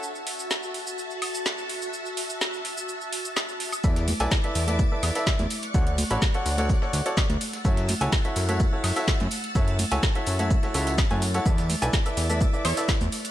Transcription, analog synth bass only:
X:1
M:4/4
L:1/16
Q:1/4=126
K:F#m
V:1 name="Analog synth bass" clef=bass
z16 | z16 | E,,2 z B,,, z2 E,,2 z2 E,, z2 E,, z2 | D,,2 z A,,, z2 D,,2 z2 D,, z2 D,, z2 |
F,,2 z C,, z2 F,,2 z2 F,, z2 F,, z2 | F,,2 z C,, z2 F,,2 z2 C,,2 z F,,2 z | E,,2 z B,,, z2 E,,2 z2 E,, z2 E,, z2 |]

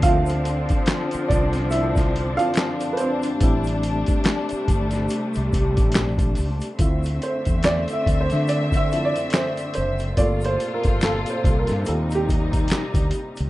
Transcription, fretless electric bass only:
X:1
M:4/4
L:1/16
Q:"Swing 16ths" 1/4=71
K:Dm
V:1 name="Fretless electric bass" clef=bass
D,,3 z3 C,,4- C,, z4 z | A,,,3 z3 G,,,2 z C,, C,, A,,, B,,,2 ^C,, z | D,,2 z E,,2 z D,, D,4 z3 ^F,,,2 | G,,,2 z G,,,2 z C,, G,, _E,,4 z D,, z ^C,, |]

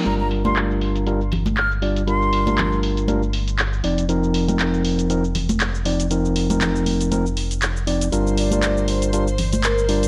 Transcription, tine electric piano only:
X:1
M:4/4
L:1/16
Q:"Swing 16ths" 1/4=119
K:Gm
V:1 name="Tine electric piano"
[G,DFB]3 [G,DFB]4- [G,DFB] [G,DFB] z4 z [G,DFd] z | [G,DFB]3 [G,DFB]4- [G,DFB] [G,DFB] z4 z [F,CEd] z | [F,CEB]3 [F,CEB]4- [F,CEB] [F,CEB] z4 z [F,CEd] z | [F,CEB]3 [F,CEB]4- [F,CEB] [F,CEB] z4 z [F,CEd] z |
[G,DFB]3 [G,DFB]4- [G,DFB] [G,DFB] z4 z [G,DFd] z |]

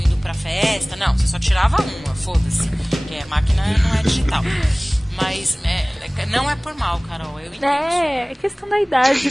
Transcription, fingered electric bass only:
X:1
M:4/4
L:1/16
Q:"Swing 16ths" 1/4=105
K:G
V:1 name="Fingered electric bass" clef=bass
G,,,6 z B,,, A,,,2 z G,,, z2 G,,,2 | A,,,6 z G,,, G,,, G,, E,, D,, B,,, z A,,, G,,, | G,,,6 z A,,, z2 F,,,2 _B,,,2 z G,,, | A,,,6 z B,,, z2 B,,,2 C,,2 z G,,, |]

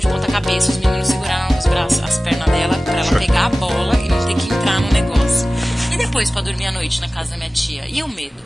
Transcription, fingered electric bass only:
X:1
M:4/4
L:1/8
Q:"Swing" 1/4=148
K:Bbm
V:1 name="Fingered electric bass" clef=bass
G,,, A,,, B,,,2 C,,2 =E,,,2 | F,,, A,,, B,,,2 F,,,2 =A,,,2 | B,,, C,, D,,2 F,,2 =A,,,2 | B,,, B,,,6- B,,,- |
B,,,8 |]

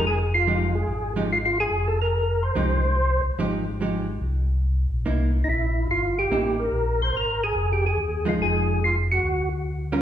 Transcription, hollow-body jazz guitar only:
X:1
M:4/4
L:1/8
Q:"Swing" 1/4=144
K:Fm
V:1 name="Hollow-body jazz guitar"
z2 [F,A,EG] z2 [F,A,EG] z2 | z4 [F,A,EG] z3 | [F,A,EG] z [F,A,EG] z4 z | [B,^D=E] z4 z [B,DE] z |
z6 z [F,A,E]- | [F,A,E]2 z4 z [G,^CF^A] |]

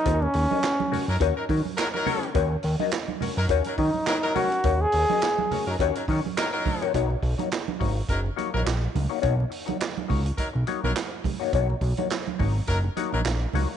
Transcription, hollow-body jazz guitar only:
X:1
M:4/4
L:1/16
Q:"Swing 16ths" 1/4=104
K:Cblyd
V:1 name="Hollow-body jazz guitar"
[DGBd] z2 [DGBe] z2 [DGBd] z [DGBd] z [DGBd] z3 [DGBd] z | [DGBd] z2 [DGBe] z2 [DGBd] z [DGBd] z [DGBd] z3 [DGBd] z | [DGBd] z2 [DGBe] z2 [DGBd] z [DGBd] z [DGBd] z4 [DGBd] | [^A,^D^F^c] z2 [A,DFc] z2 [A,DFc] z3 [A,DFc] z4 [A,DFc] |
[^A,^D^F^c] z2 [A,DFc] z2 [A,DFc] z3 [A,DFc] z4 [A,DFc] | [^A,^D^F^c] z2 [A,DFc] z2 [A,DFc] z3 [A,DFc] z3 [A,DFc] z |]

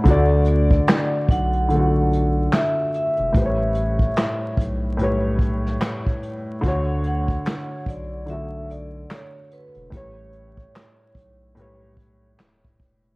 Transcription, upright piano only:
X:1
M:4/4
L:1/8
Q:"Swing 16ths" 1/4=73
K:D
V:1 name="Upright piano"
[D,A,Fd]3 z [D,A,=F^FA]3 z | [A,,G,B=c^c]3 z [A,,G,Bc]3 z | [D,A,Fc]3 z [D,A,FA]3 z | [A,,G,Bc]3 z [A,,G,Bc]3 z |]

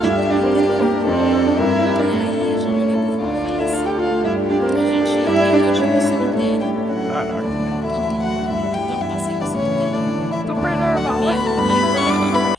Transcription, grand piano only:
X:1
M:2/4
L:1/16
Q:1/4=116
K:Dm
V:1 name="Grand piano"
G,, D G B D B G B, | F,, D A D G,, E G B | A,, D F A A,, ^C E A | D,, D F A D A F A, |
G,, D G B D B G B, | [K:D] G,, D G B ^G,, D E B | A,, C E A C A E A, | D,, A,, F A, D,, A,, F A, |
G,, G, E B, G,, G, E B, | A,, E, E A, A,, E, E A, | D,, A,, F A, D,, A,, F A, | G,, G, E B, G,, G, E B, |]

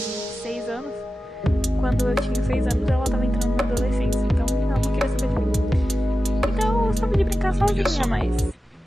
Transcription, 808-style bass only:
X:1
M:4/4
L:1/8
Q:"Swing 16ths" 1/4=169
K:G#m
V:1 name="808-style bass" clef=bass
z8 | G,,,6 B,,,2 | z F,,,4 G,,,3 | G,,,6 B,,,2 |
G,,,4 F,,,4 | F,,,6 A,,,2 |]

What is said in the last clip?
de 6 anos, quando eu tinha 6 anos ela tava entrando na adolescência, então ela não queria saber de mim. Então eu gostava de brincar Mas olha sozinha só. mais.